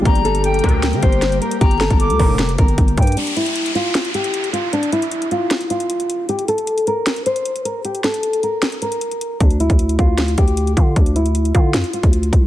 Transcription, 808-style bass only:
X:1
M:4/4
L:1/16
Q:1/4=154
K:Dm
V:1 name="808-style bass" clef=bass
G,,,6 D,,3 D, G,,,4 z2 | G,,,3 G,,,2 D,, F,,,4 G,,,2 G,,,2 G,,2 | z16 | z16 |
z16 | z16 | D,,3 D,,3 D,,4 D,,4 D,2 | D,,6 D,2 F,, z2 D,,3 C,,2 |]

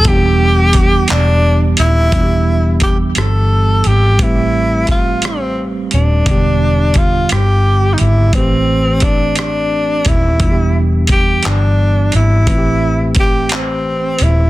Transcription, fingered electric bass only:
X:1
M:6/8
L:1/8
Q:3/8=58
K:Ephr
V:1 name="Fingered electric bass" clef=bass
E,,,3 E,,,2 ^D,,, | z3 G,,,2 ^G,,, | z4 z ^D,,, | E,,,3 G,,,2 ^G,,, |
A,,,4- A,,, ^D,,, | E,,,3 G,,,2 ^G,,, | A,,,4- A,,, ^D,,, |]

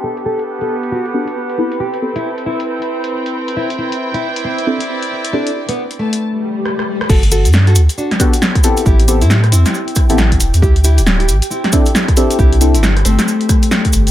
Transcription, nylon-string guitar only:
X:1
M:4/4
L:1/16
Q:"Swing 16ths" 1/4=136
K:G
V:1 name="Nylon-string guitar"
A z A z2 A z2 F z6 z | G z2 E z2 E8- E z | E z E z2 E z2 C z6 z | D z2 B, z2 A,8- A, z |
[FA] z [FA] z2 [FA] z2 [DF] z6 z | [EG] z2 [CE] z2 [CE]8- [CE] z | [EG] z [EG] z2 [EG] z2 [CE] z6 z | [EG] z2 [CE] z2 [A,C]8- [A,C] z |]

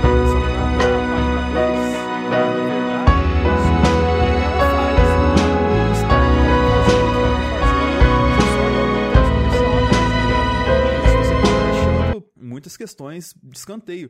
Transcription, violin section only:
X:1
M:4/4
L:1/8
Q:1/4=79
K:E
V:1 name="Violin section"
z8 | [Ff]6 [Gg]2 | [Bb]4 [cc']4 | [Bb]4- [Bb] [=c=c']3 |]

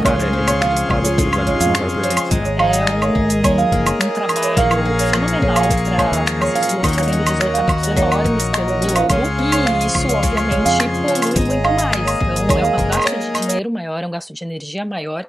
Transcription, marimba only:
X:1
M:4/4
L:1/16
Q:1/4=106
K:Db
V:1 name="Marimba"
d z2 d f z2 d z2 d f z2 d z | z d f z2 d z2 d f z2 d z2 d | f z2 d z2 d f z2 d z2 d f z | z d z2 d f z2 d z3 e d z f |
d z2 d f z2 d z2 d f z2 d z | z d f z2 d z2 d f z2 d z2 d |]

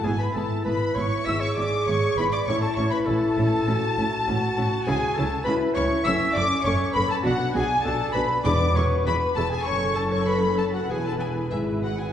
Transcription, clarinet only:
X:1
M:4/4
L:1/16
Q:1/4=99
K:Emix
V:1 name="Clarinet"
G B A2 B2 c2 e c d2 c2 B d | c A c B A8- A2 z2 | G2 A2 B2 c2 e2 d2 c2 B A | F2 G2 A2 B2 d2 c2 B2 A G |
c2 A c B2 A F G A G2 E2 F G |]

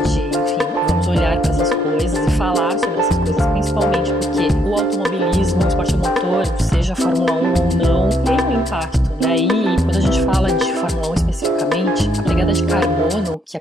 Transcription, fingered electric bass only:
X:1
M:4/4
L:1/16
Q:1/4=108
K:C
V:1 name="Fingered electric bass" clef=bass
D,, z4 z F,,2 D,, z D,, z4 z | D,, z4 z F,, z D,,8 | D,, z4 z F,,2 D,, z D,, z4 A,,, | C,, z4 z E,, z C,,8 |
C,, z4 z E,,2 C,, z C,, z4 z | E,, z4 z ^G,, z E,,8 |]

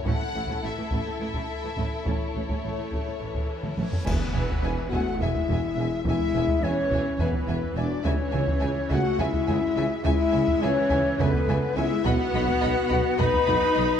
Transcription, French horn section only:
X:1
M:7/8
L:1/8
Q:1/4=105
K:Emix
V:1 name="French horn section"
[A,E] z6 | [A,E] z4 z C | B,3 F E3 | E2 C2 B,2 D |
C3 F E3 | E2 C2 B,2 E | F4 B3 |]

